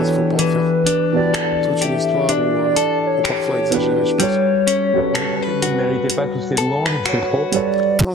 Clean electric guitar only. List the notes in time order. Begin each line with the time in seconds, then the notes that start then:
Already playing: E3 G4 B4
0.39 E3
0.86 D4
1.34 A4
1.81 G4
2.29 D4
2.76 A4
3.24 G4
4.20 G3
4.67 C#4
5.15 A4
5.43 B4
5.62 F#4
6.58 A4
6.85 B4
7.06 F#4
8.01 E3